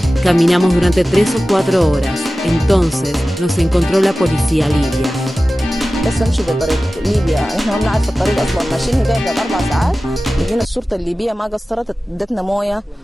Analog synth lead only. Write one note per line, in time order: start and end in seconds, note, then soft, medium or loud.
0.03 0.15 C4 medium
0.16 0.21 C5 medium
0.60 0.70 D#4 medium
0.82 0.92 A#3 medium
1.15 1.26 G4 medium
1.27 1.70 A#4 medium
1.81 1.92 C4 medium
1.93 1.98 C5 medium
2.38 2.47 D#4 medium
2.60 2.70 A#3 medium
2.93 3.04 G4 medium
3.05 3.48 A#4 medium
3.59 3.70 C4 medium
3.72 3.77 C5 medium
4.16 4.26 D#4 medium
4.38 4.48 A#3 medium
4.70 4.77 C4 medium
4.82 4.92 F4 medium
4.92 5.04 C5 medium
5.05 5.10 C4 medium
5.15 5.26 C4 medium
5.37 5.48 C4 medium
5.49 5.54 C5 medium
5.94 6.03 D#4 medium
6.16 6.25 A#3 medium
6.48 6.59 G4 medium
6.60 7.04 A#4 medium
7.15 7.26 C4 medium
7.28 7.32 C5 medium
7.72 7.81 D#4 medium
7.94 8.03 A#3 medium
8.26 8.37 G4 medium
8.38 8.82 A#4 medium
8.93 9.04 C4 medium
9.05 9.10 C5 medium
9.49 9.59 D#4 medium
9.71 9.81 A#3 medium
10.04 10.15 G4 medium
10.16 10.59 A#4 medium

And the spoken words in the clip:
Caminamos durante tres o cuatro horas. Entonces nos encontró la policía libia. بس امشي بطريق ليبيا احنا ما بنعرف الطريق اصلا ماشيين هيك بتاعت اربع ساعات لقينا الشرطه الليبيه ما قصرت ادتنا مويه